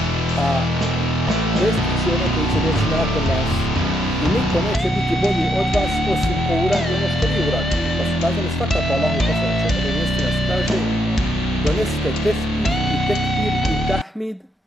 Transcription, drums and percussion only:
0.29 crash
0.81 snare
1.30 snare
1.55 snare
1.78 high tom
2.26 high tom
2.51 mid tom
2.76 mid tom
3.26 mid tom
3.51 mid tom
3.76 mid tom
4.25 floor tom
4.50 floor tom
4.75 kick, ride
5.24 ride
5.73 kick, ride
6.23 kick, ride
6.73 snare, ride
7.22 kick, ride
7.71 kick, ride
8.21 ride
8.71 kick, ride
9.20 kick, ride
9.69 kick, ride
10.19 ride
10.68 snare, ride
11.17 kick, ride
11.66 kick, ride
12.16 ride
12.65 kick, ride
13.15 ride
13.65 kick, ride

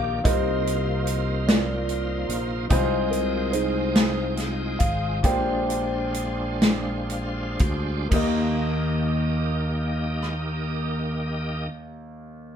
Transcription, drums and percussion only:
0.25 kick, closed hi-hat
0.67 closed hi-hat
1.07 closed hi-hat
1.48 snare, closed hi-hat
1.89 closed hi-hat
2.30 closed hi-hat
2.70 kick, closed hi-hat
3.13 closed hi-hat
3.53 closed hi-hat
3.95 snare, closed hi-hat
4.37 snare, closed hi-hat
4.80 kick, closed hi-hat
5.24 kick, closed hi-hat
5.70 closed hi-hat
6.14 closed hi-hat
6.62 snare, closed hi-hat
7.10 closed hi-hat
7.59 kick, closed hi-hat
8.12 kick, crash
10.23 cross-stick

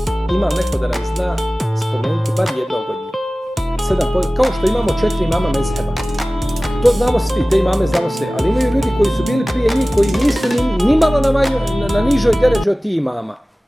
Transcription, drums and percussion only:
0.07 closed hi-hat
0.51 closed hi-hat
0.56 closed hi-hat
0.61 closed hi-hat
0.67 closed hi-hat
0.72 closed hi-hat
0.94 clap, closed hi-hat
1.16 closed hi-hat
1.38 closed hi-hat
1.60 closed hi-hat
1.82 closed hi-hat
2.26 closed hi-hat
2.37 closed hi-hat
2.48 clap, closed hi-hat
3.57 closed hi-hat
3.79 closed hi-hat
4.01 closed hi-hat
4.23 closed hi-hat
4.45 clap, closed hi-hat
4.67 closed hi-hat
4.89 closed hi-hat
5.10 closed hi-hat
5.32 closed hi-hat
5.54 closed hi-hat
5.76 closed hi-hat
5.98 clap, closed hi-hat
6.03 closed hi-hat
6.09 closed hi-hat
6.14 closed hi-hat
6.20 clap, closed hi-hat
6.42 closed hi-hat
6.49 closed hi-hat
6.56 closed hi-hat
6.64 clap, closed hi-hat
6.86 open hi-hat
7.08 closed hi-hat
7.29 closed hi-hat
7.51 closed hi-hat
7.73 closed hi-hat
7.95 clap, closed hi-hat
8.17 closed hi-hat
8.39 closed hi-hat
8.61 closed hi-hat
8.83 closed hi-hat
9.05 closed hi-hat
9.26 closed hi-hat
9.48 clap, closed hi-hat
9.70 clap, closed hi-hat
9.76 closed hi-hat
9.81 closed hi-hat
9.87 closed hi-hat
9.92 closed hi-hat
9.98 closed hi-hat
10.03 closed hi-hat
10.09 closed hi-hat
10.14 snare, closed hi-hat
10.20 snare, closed hi-hat
10.25 snare, closed hi-hat
10.31 closed hi-hat
10.36 snare, open hi-hat
10.43 snare
10.51 snare
10.58 closed hi-hat
10.80 closed hi-hat
11.02 closed hi-hat
11.24 closed hi-hat
11.45 clap, closed hi-hat
11.67 closed hi-hat
11.89 closed hi-hat
12.11 closed hi-hat
12.33 closed hi-hat
12.55 closed hi-hat

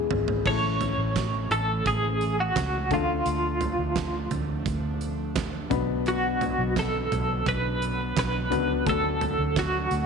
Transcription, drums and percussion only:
0.11 floor tom
0.28 floor tom
0.46 kick, crash
0.81 closed hi-hat, floor tom
1.16 kick, snare, clap, closed hi-hat
1.51 closed hi-hat
1.86 kick, closed hi-hat
2.21 closed hi-hat
2.56 kick, snare, clap, closed hi-hat
2.91 kick, closed hi-hat, floor tom
3.26 closed hi-hat
3.61 closed hi-hat, floor tom
3.96 kick, snare, clap, closed hi-hat
4.31 closed hi-hat, floor tom
4.66 kick, closed hi-hat
5.01 closed hi-hat
5.36 kick, snare, clap, closed hi-hat
5.71 kick, closed hi-hat, floor tom
6.06 closed hi-hat
6.41 closed hi-hat, floor tom
6.76 kick, snare, clap, closed hi-hat
7.12 closed hi-hat, floor tom
7.46 kick, closed hi-hat
7.82 closed hi-hat
8.17 kick, snare, clap, closed hi-hat
8.52 closed hi-hat, floor tom
8.86 kick, closed hi-hat
9.21 closed hi-hat, floor tom
9.56 kick, snare, clap, closed hi-hat
9.91 closed hi-hat

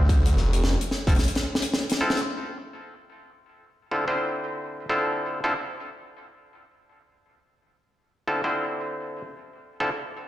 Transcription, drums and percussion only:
0.09 kick, closed hi-hat
0.25 closed hi-hat
0.37 snare
0.53 closed hi-hat
0.64 snare
0.81 closed hi-hat
0.91 snare
1.07 kick, snare, closed hi-hat
1.09 closed hi-hat
1.15 closed hi-hat
1.19 snare, closed hi-hat
1.24 closed hi-hat
1.28 closed hi-hat
1.35 snare, closed hi-hat
1.55 snare
1.62 closed hi-hat
1.74 snare
1.89 snare, closed hi-hat
2.10 snare
2.17 closed hi-hat

